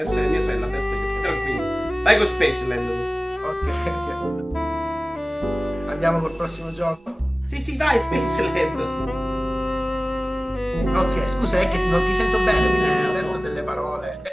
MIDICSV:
0, 0, Header, 1, 5, 480
1, 0, Start_track
1, 0, Key_signature, 1, "major"
1, 0, Tempo, 891530
1, 29, Time_signature, 4, 2, 24, 8
1, 7674, End_track
2, 0, Start_track
2, 0, Title_t, "Tenor saxophone"
2, 0, Program_c, 0, 66
2, 60, Note_on_c, 0, 66, 87
2, 381, Note_on_c, 0, 67, 76
2, 389, Note_off_c, 0, 66, 0
2, 856, Note_on_c, 0, 64, 74
2, 864, Note_off_c, 0, 67, 0
2, 1024, Note_on_c, 0, 66, 77
2, 1032, Note_off_c, 0, 64, 0
2, 1484, Note_off_c, 0, 66, 0
2, 1492, Note_on_c, 0, 66, 72
2, 1814, Note_on_c, 0, 67, 70
2, 1822, Note_off_c, 0, 66, 0
2, 1979, Note_on_c, 0, 65, 77
2, 1987, Note_off_c, 0, 67, 0
2, 2346, Note_off_c, 0, 65, 0
2, 2448, Note_on_c, 0, 64, 76
2, 2777, Note_on_c, 0, 62, 67
2, 2785, Note_off_c, 0, 64, 0
2, 3406, Note_off_c, 0, 62, 0
2, 4231, Note_on_c, 0, 64, 78
2, 4711, Note_on_c, 0, 60, 67
2, 4719, Note_off_c, 0, 64, 0
2, 4855, Note_off_c, 0, 60, 0
2, 4882, Note_on_c, 0, 60, 82
2, 5684, Note_on_c, 0, 59, 78
2, 5692, Note_off_c, 0, 60, 0
2, 5820, Note_off_c, 0, 59, 0
2, 5848, Note_on_c, 0, 60, 76
2, 6160, Note_on_c, 0, 64, 78
2, 6168, Note_off_c, 0, 60, 0
2, 6318, Note_on_c, 0, 66, 102
2, 6326, Note_off_c, 0, 64, 0
2, 7573, Note_off_c, 0, 66, 0
2, 7674, End_track
3, 0, Start_track
3, 0, Title_t, "Grand piano"
3, 0, Program_c, 1, 0
3, 0, Control_c, 1, 64, 127
3, 19, Note_on_c, 1, 55, 43
3, 30, Note_on_c, 1, 59, 39
3, 36, Control_c, 1, 64, 0
3, 37, Note_on_c, 1, 78, 37
3, 46, Note_on_c, 1, 69, 50
3, 139, Control_c, 1, 64, 127
3, 818, Note_on_c, 1, 62, 38
3, 827, Note_on_c, 1, 66, 35
3, 838, Note_on_c, 1, 71, 40
3, 1940, Note_off_c, 1, 55, 0
3, 1940, Note_off_c, 1, 62, 0
3, 1944, Note_off_c, 1, 66, 0
3, 1945, Note_off_c, 1, 59, 0
3, 1949, Note_off_c, 1, 78, 0
3, 1950, Note_off_c, 1, 71, 0
3, 1951, Control_c, 1, 64, 0
3, 1953, Note_off_c, 1, 69, 0
3, 2045, Control_c, 1, 64, 127
3, 2264, Note_on_c, 1, 53, 36
3, 2274, Note_on_c, 1, 60, 35
3, 2284, Note_on_c, 1, 62, 31
3, 2288, Note_on_c, 1, 69, 46
3, 2906, Note_off_c, 1, 53, 0
3, 2911, Note_off_c, 1, 60, 0
3, 2914, Control_c, 1, 64, 0
3, 2916, Note_off_c, 1, 62, 0
3, 2916, Note_on_c, 1, 55, 40
3, 2917, Note_off_c, 1, 69, 0
3, 2917, Note_on_c, 1, 59, 41
3, 2920, Note_on_c, 1, 65, 39
3, 2924, Note_on_c, 1, 68, 50
3, 2998, Control_c, 1, 64, 127
3, 3879, Note_off_c, 1, 55, 0
3, 3880, Note_off_c, 1, 59, 0
3, 3881, Note_off_c, 1, 65, 0
3, 3881, Control_c, 1, 64, 0
3, 3884, Note_off_c, 1, 68, 0
3, 3983, Control_c, 1, 64, 127
3, 4365, Note_on_c, 1, 52, 43
3, 4367, Note_on_c, 1, 71, 39
3, 4369, Note_on_c, 1, 62, 40
3, 4370, Note_on_c, 1, 66, 49
3, 4836, Note_on_c, 1, 48, 32
3, 4846, Note_on_c, 1, 64, 30
3, 4852, Note_on_c, 1, 67, 36
3, 5770, Note_off_c, 1, 52, 0
3, 5778, Note_on_c, 1, 52, 44
3, 5797, Note_off_c, 1, 48, 0
3, 5799, Note_on_c, 1, 57, 37
3, 5802, Note_off_c, 1, 64, 0
3, 5804, Note_off_c, 1, 71, 0
3, 5805, Note_off_c, 1, 62, 0
3, 5805, Note_off_c, 1, 66, 0
3, 5805, Note_off_c, 1, 67, 0
3, 5806, Control_c, 1, 64, 0
3, 5816, Note_on_c, 1, 60, 37
3, 5835, Note_on_c, 1, 66, 46
3, 5916, Control_c, 1, 64, 127
3, 6738, Note_on_c, 1, 51, 42
3, 6744, Note_off_c, 1, 52, 0
3, 6751, Note_off_c, 1, 57, 0
3, 6759, Note_on_c, 1, 57, 37
3, 6761, Control_c, 1, 64, 0
3, 6763, Note_off_c, 1, 60, 0
3, 6773, Note_off_c, 1, 66, 0
3, 6780, Note_on_c, 1, 59, 40
3, 6799, Note_on_c, 1, 55, 53
3, 6869, Control_c, 1, 64, 127
3, 7237, Note_on_c, 1, 69, 41
3, 7401, Note_on_c, 1, 71, 46
3, 7534, Note_off_c, 1, 69, 0
3, 7556, Note_on_c, 1, 75, 39
3, 7644, Note_off_c, 1, 71, 0
3, 7674, Note_off_c, 1, 51, 0
3, 7674, Note_off_c, 1, 55, 0
3, 7674, Note_off_c, 1, 57, 0
3, 7674, Note_off_c, 1, 59, 0
3, 7674, Note_off_c, 1, 75, 0
3, 7674, End_track
4, 0, Start_track
4, 0, Title_t, "Upright bass"
4, 0, Program_c, 2, 32
4, 35, Note_on_c, 2, 31, 68
4, 649, Note_off_c, 2, 31, 0
4, 670, Note_on_c, 2, 33, 54
4, 817, Note_off_c, 2, 33, 0
4, 829, Note_on_c, 2, 30, 61
4, 976, Note_off_c, 2, 30, 0
4, 996, Note_on_c, 2, 35, 66
4, 1928, Note_off_c, 2, 35, 0
4, 1947, Note_on_c, 2, 38, 68
4, 2405, Note_off_c, 2, 38, 0
4, 2427, Note_on_c, 2, 38, 54
4, 2887, Note_off_c, 2, 38, 0
4, 2909, Note_on_c, 2, 31, 62
4, 3695, Note_off_c, 2, 31, 0
4, 3872, Note_on_c, 2, 36, 70
4, 4817, Note_off_c, 2, 36, 0
4, 4835, Note_on_c, 2, 31, 68
4, 5617, Note_off_c, 2, 31, 0
4, 5641, Note_on_c, 2, 31, 61
4, 5788, Note_off_c, 2, 31, 0
4, 5796, Note_on_c, 2, 30, 77
4, 6731, Note_off_c, 2, 30, 0
4, 6756, Note_on_c, 2, 35, 74
4, 7674, Note_off_c, 2, 35, 0
4, 7674, End_track
5, 0, Start_track
5, 0, Title_t, "Muted upright bass strokes"
5, 3716, Note_on_c, 9, 29, 29
5, 3770, Note_off_c, 9, 29, 0
5, 7674, End_track
0, 0, End_of_file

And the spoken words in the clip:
Adesso è mia sorella, avverto io. Tranquillo. Vai con Spaceland tu. Ok, ok. Andiamo col prossimo gioco? Sì, sì, vai, Spaceland. Ok, scusa, è che non ti sento bene, quindi eh, mi so, delle parole.